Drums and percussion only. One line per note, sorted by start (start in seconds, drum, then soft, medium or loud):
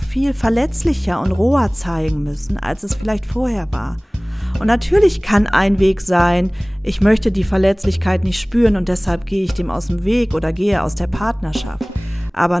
0.02 kick medium
0.02 closed hi-hat medium
0.28 closed hi-hat soft
0.43 kick loud
0.43 closed hi-hat loud
0.68 closed hi-hat soft
0.84 kick medium
0.84 closed hi-hat medium
1.10 closed hi-hat soft
1.25 kick loud
1.25 cross-stick loud
1.25 closed hi-hat medium
1.51 closed hi-hat medium
1.67 kick medium
1.67 open hi-hat medium
1.93 closed hi-hat soft
2.08 kick medium
2.08 closed hi-hat medium
2.33 closed hi-hat soft
2.49 kick medium
2.49 closed hi-hat medium
2.75 closed hi-hat medium
2.90 kick loud
2.90 cross-stick loud
2.90 closed hi-hat medium
3.16 closed hi-hat soft
3.31 kick medium
3.31 closed hi-hat medium
3.57 closed hi-hat soft
3.73 kick loud
3.73 closed hi-hat loud
3.98 closed hi-hat soft
4.14 kick medium
4.14 closed hi-hat medium
4.40 closed hi-hat soft
4.54 kick loud
4.54 cross-stick loud
4.54 closed hi-hat medium
4.81 closed hi-hat medium
4.96 kick medium
4.96 open hi-hat medium
5.21 closed hi-hat soft
5.37 kick medium
5.37 closed hi-hat medium
5.63 closed hi-hat soft
5.78 kick medium
5.78 cross-stick medium
5.78 closed hi-hat medium
6.04 closed hi-hat medium
6.19 kick loud
6.19 cross-stick loud
6.19 closed hi-hat medium
6.45 closed hi-hat soft
6.60 kick medium
6.60 closed hi-hat medium
6.86 closed hi-hat soft
7.02 kick loud
7.02 closed hi-hat medium
7.27 closed hi-hat soft
7.43 kick medium
7.43 closed hi-hat medium
7.68 closed hi-hat soft
7.84 kick loud
7.84 cross-stick loud
7.84 closed hi-hat medium
8.10 closed hi-hat medium
8.25 kick medium
8.25 open hi-hat medium
8.51 closed hi-hat soft
8.66 kick loud
8.66 closed hi-hat medium
8.92 closed hi-hat soft
9.08 kick medium
9.08 cross-stick medium
9.08 closed hi-hat medium
9.33 closed hi-hat medium
9.49 kick loud
9.49 cross-stick loud
9.49 closed hi-hat medium
9.74 closed hi-hat medium
9.89 kick medium
9.89 closed hi-hat medium
10.15 closed hi-hat soft
10.31 kick loud
10.31 closed hi-hat loud
10.56 closed hi-hat soft
10.72 kick loud
10.72 closed hi-hat medium
10.98 closed hi-hat medium
11.13 kick loud
11.13 snare medium
11.55 snare medium
11.81 snare medium
11.95 kick loud
11.95 crash loud
12.21 closed hi-hat soft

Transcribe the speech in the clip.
viel verletzlicher und roher zeigen müssen, als es vielleicht vorher war. Und natürlich kann ein Weg sein, ich möchte die Verletzlichkeit nicht spüren und deshalb gehe ich dem aus dem Weg oder gehe aus der Partnerschaft. Aber